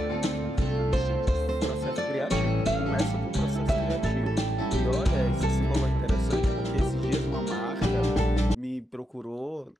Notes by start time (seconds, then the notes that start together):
Already playing: D2 D3 A3 D4 F4 C5 D5
0.09 C4 F4 A4
0.23 A4, snare, shaker
0.45 F4
0.58 C2 A3 C4 F4 A4, kick, shaker
0.79 F4
0.92 D3 A3 C4 D4 F4 A4 C5, kick, shaker
1.14 C4
1.26 D2 A3 D4 F4 C5, kick, shaker
1.48 C4 C5
1.61 A4, snare, shaker
1.82 C4 F4 A4
1.96 A4 D5, shaker
2.17 F4
2.30 A1 A2 E3 G3 A3 C#4 E4 G4 A4 C#5, shaker
2.52 C#4
2.66 A1 F5, shaker
2.86 G3 C#4 A4
2.99 G4, snare, shaker
3.34 C#2 G3 C#4 G4 A4, shaker
3.55 E4
3.67 G3 A3 C#4 E4 G4 A4 C#5 E5, kick, shaker
3.89 C#4, snare
4.03 A1 A3 E4 G4 A4, shaker
4.23 C#4 A4
4.37 G4, snare, shaker
4.58 G3 C#4 E4 A4
4.71 A#1 G4, shaker
4.92 E4, shaker
5.05 C2 C3 E3 G3 A#3 C4 E4 G4 A#4 C5, kick, shaker
5.26 C4
5.40 C2 E4 A4, shaker
5.61 G3 C4 E4
5.74 snare, shaker
5.96 E4
6.09 A#1 G3 C4 E4 A#4, kick, shaker
6.30 E4 G4, shaker
6.43 G3 A#3 C4 E4 G4 A#4 D5, kick, shaker
6.64 C4, snare
6.77 C2 A#3 E4 G4 B4, kick, shaker
6.86 C5
6.99 C4
7.03 G4
7.12 A#4, snare, shaker
7.32 G3 C4 E4 A#4
7.47 A#4, shaker
7.51 F4
7.68 E4
7.80 A#1 A#2 D3 G3 A#3 D4 G4 A4 D5, snare
7.85 G4
8.02 D4, snare
8.16 A#1 G4 A4, snare
8.36 G3 D4 G4 A4, snare
8.50 A4, snare